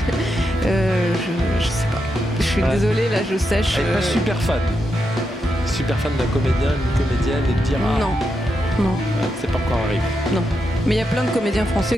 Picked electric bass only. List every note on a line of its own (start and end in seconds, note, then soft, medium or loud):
0.00 0.11 D2 loud
0.12 0.36 A1 medium
0.38 0.61 E2 loud
0.63 0.87 A1 medium
0.88 1.12 A1 medium
1.39 1.63 E2 loud
1.64 1.88 A1 loud
1.89 2.13 D2 loud
2.15 2.38 A1 medium
2.40 2.64 E2 medium
2.65 2.89 A1 medium
2.90 3.14 A1 medium
3.40 3.64 E2 loud
3.66 3.90 A1 loud
3.92 4.16 D2 loud
4.17 4.41 A1 medium
4.42 4.66 E2 loud
4.68 4.91 A1 medium
4.92 5.16 A1 loud
5.43 5.67 E2 loud
5.69 5.93 A1 loud
5.95 6.19 D2 loud
6.19 6.43 A1 medium
6.44 6.69 E2 loud
6.70 7.68 C2 medium
7.71 7.95 A1 loud
7.95 8.20 D2 loud
8.21 8.45 A1 medium
8.46 8.71 E2 loud
8.72 8.95 A1 medium
8.96 9.21 A1 loud
9.49 9.73 E2 loud
9.74 9.98 A1 loud
9.98 10.23 D2 loud
10.25 10.50 A1 medium
10.51 10.75 E2 loud
10.76 11.00 A1 medium
11.02 11.26 A1 medium
11.53 11.77 E2 loud
11.79 11.95 A1 loud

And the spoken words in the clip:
Euh, je, je sais pas. Je suis Ouais. désolée, là je sèche. Elle est pas euh, super fan. Super fan d'un comédien, d'une comédienne et de dire ah, Non, non, ouais, c'est pas encore arrivé. non. Mais il y a plein de comédiens français